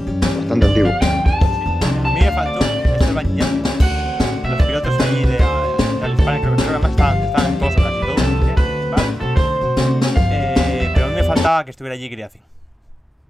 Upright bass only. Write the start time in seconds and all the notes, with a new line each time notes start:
0.07 F#2
0.22 G2
0.62 G1
1.01 D2
1.26 E2
1.41 G2
1.66 E2
1.81 C2
2.21 D2
2.60 A2
2.85 B2
3.00 A1
3.24 F#2
3.41 C#2
3.80 D2
4.20 A2
4.43 B2
4.60 D3
4.84 B2
4.99 C3
5.39 D2
5.79 A2
6.03 B2
6.18 D3
6.43 B2
6.58 A1
6.98 G1
7.38 D2
7.62 E2
7.78 G2
8.02 E2
8.17 C2
8.57 D2
8.97 A2
9.21 B2
9.37 D3
9.62 B2
9.77 C3
10.17 G1
10.56 D2
10.81 E2
10.96 G2
11.19 E2
11.35 F2